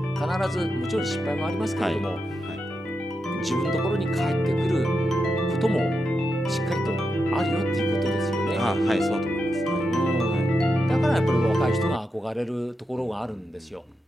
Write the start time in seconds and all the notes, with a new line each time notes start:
0.03 G2 E4 F#4 D5
0.16 G4 B5
0.29 D3 B4 D5
0.43 E5 D6
0.56 G3 E4 G5
0.70 D3 F#4 G4
0.83 D4 E5
0.96 B4 F#5
1.10 D4 F#4 D5
1.23 B3 E4 B4
1.38 G5
1.50 G4 B5
1.63 F#4 D5
1.77 G4 B5
1.90 D3 B4 D5
2.03 E5 D6
2.17 G3 E4 G5
2.31 D3 F#4 G4
2.43 D4 E5
2.57 B4 F#5
2.70 D4 F#4 D5
2.84 B3 E4 B4
3.00 G5
3.10 G4 B5
3.24 G2 F3 F4 A4 D5 C6
3.38 E4 A4
3.51 C3 F4 C5 C6
3.65 C5 E5
3.78 F3 F4 A5 D6
3.92 C3 D4 A4
4.05 A3 E4 E5
4.18 C4 F5
4.32 C4 A4 D5
4.45 A3 E4 C5
4.58 D4 A5
4.71 A4 C5
4.85 F3 F4 D5 C6
4.98 E4 A4
5.11 C3 F4 C5 C6
5.24 C5 E5
5.37 F3 F4 A5 D6
5.51 C3 D4 A4
5.65 A3 E4 E5
5.78 C4 F5
5.91 C4 A4 D5
6.05 A3 E4 C5
6.19 D4 A5
6.32 A4 C5
6.45 G2 G3 G4 B4 D5 B5
6.59 F4 G4
6.72 D3 G4 B4 B5
6.86 D5 E5
6.98 G3 G4 G5 D6
7.13 D3 E4 G4
7.26 B3 F4 E5
7.39 D4 F5
7.53 D4 B4 D5
7.66 B3 F4 B4
7.79 E4 G5
7.93 G4 D5
8.06 G3 G4 D5 B5
8.19 F4 G4
8.33 D3 G4 B4 B5
8.47 D5 E5
8.59 G3 G4 G5 D6
8.74 D3 E4 G4
8.87 B3 F4 E5
9.00 D4 F5
9.13 D4 B4 D5
9.26 B3 F4 B4
9.39 E4 G5
9.53 G4 D5
9.66 G2 F3 F4 A4 D5 C6
9.80 E4 A4
9.93 C3 F4 C5 C6
10.06 C5 E5
10.20 F3 F4 A5 D6
10.34 C3 D4 A4
10.48 E4 E5
10.60 C4 F5
10.74 C4 A4 D5
10.87 A3 E4 C5
11.03 A5
11.17 A4
11.28 F3 F4 D5 C6
11.41 E4 A4
11.55 C3 F4 C5 C6
11.68 C5 E5
11.81 F3 F4 A5 D6